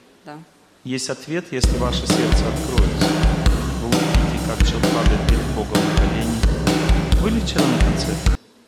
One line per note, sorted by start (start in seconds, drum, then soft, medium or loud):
1.64 kick loud
1.64 open hi-hat medium
2.09 snare loud
2.09 open hi-hat medium
2.32 kick medium
2.56 open hi-hat medium
2.78 kick medium
3.01 snare loud
3.01 open hi-hat medium
3.23 kick medium
3.46 kick loud
3.46 open hi-hat medium
3.92 snare loud
3.92 open hi-hat medium
4.15 kick medium
4.37 open hi-hat medium
4.60 kick medium
4.83 snare loud
4.83 open hi-hat medium
5.06 kick medium
5.28 kick loud
5.28 open hi-hat medium
5.74 snare loud
5.74 open hi-hat medium
5.97 kick medium
6.21 open hi-hat medium
6.43 kick medium
6.67 snare loud
6.67 open hi-hat medium
6.89 kick medium
7.12 kick loud
7.12 open hi-hat medium
7.58 snare loud
7.58 open hi-hat medium
7.81 kick medium
8.04 open hi-hat medium
8.26 kick medium